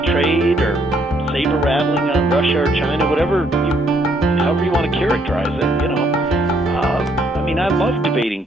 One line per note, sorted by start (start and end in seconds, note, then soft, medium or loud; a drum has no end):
0.00 0.10 D3 medium
0.00 0.63 C4 medium
0.00 1.39 D4 medium
0.00 0.88 F4 medium
0.00 0.47 A#4 medium
0.06 0.49 F2 medium
0.06 1.15 F3 medium
0.06 calabash thump medium
0.24 0.75 G4 medium
0.24 calabash click medium
0.41 0.58 A4 medium
0.58 1.02 C2 medium
0.58 1.90 A4 medium
0.58 calabash thump medium
0.58 calabash click medium
0.75 2.16 G4 medium
0.75 calabash click soft
0.92 2.72 C4 medium
0.92 calabash click medium
1.11 1.39 D2 medium
1.11 calabash thump medium
1.11 calabash click soft
1.28 calabash click medium
1.45 1.60 D2 medium
1.45 2.19 D3 medium
1.45 2.96 F4 medium
1.63 2.06 D3 medium
1.63 calabash thump medium
1.63 calabash click medium
1.79 3.47 D4 medium
1.97 2.55 A#4 medium
1.97 calabash click medium
2.14 2.58 F2 medium
2.14 3.23 F3 medium
2.14 calabash thump medium
2.31 2.83 G4 medium
2.31 calabash click medium
2.49 2.65 A4 medium
2.65 3.09 C2 loud
2.65 3.97 A4 medium
2.65 calabash thump medium
2.65 calabash click medium
2.83 4.25 G4 medium
2.83 calabash click soft
3.00 4.80 C4 medium
3.00 calabash click medium
3.19 3.47 D2 medium
3.19 calabash thump medium
3.19 calabash click soft
3.52 3.67 D2 medium
3.52 4.28 D3 medium
3.52 5.04 F4 medium
3.70 4.14 D3 medium
3.70 calabash thump medium
3.70 calabash click medium
3.87 5.55 D4 medium
4.05 4.64 A#4 medium
4.05 calabash click medium
4.13 calabash click soft
4.21 4.65 F2 medium
4.21 5.32 F3 medium
4.21 calabash thump medium
4.40 4.92 G4 medium
4.40 calabash click medium
4.58 4.74 A4 medium
4.74 5.18 C2 loud
4.74 6.06 A4 medium
4.74 calabash thump medium
4.74 calabash click medium
4.92 6.33 G4 medium
5.09 6.89 C4 medium
5.09 calabash click medium
5.27 5.56 D2 medium
5.27 calabash thump medium
5.27 calabash click soft
5.45 calabash click medium
5.61 5.76 D2 medium
5.61 6.36 D3 medium
5.61 7.13 F4 medium
5.79 6.23 D3 medium
5.79 calabash thump medium
5.79 calabash click medium
5.96 7.64 D4 medium
6.14 6.72 A#4 medium
6.14 calabash click medium
6.31 6.75 F2 medium
6.31 7.41 F3 medium
6.31 calabash thump medium
6.49 6.99 G4 medium
6.49 calabash click medium
6.66 6.82 A4 medium
6.66 calabash click soft
6.82 7.26 C2 medium
6.82 8.14 A4 medium
6.82 calabash thump medium
6.82 calabash click medium
7.00 8.23 G4 medium
7.09 calabash click soft
7.18 8.23 C4 medium
7.18 calabash click medium
7.35 7.64 D2 medium
7.35 calabash thump medium
7.35 calabash click soft
7.52 calabash thump soft
7.70 7.84 D2 medium
7.70 8.23 D3 medium
7.70 8.23 F4 medium
7.70 calabash thump soft
7.87 8.23 D3 medium
7.87 calabash thump soft
8.04 8.23 D4 medium
8.04 calabash click soft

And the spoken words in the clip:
trade or saber rattling on Russia or China, whatever you, however you want to characterize it, you know. Uh, I mean, I love debating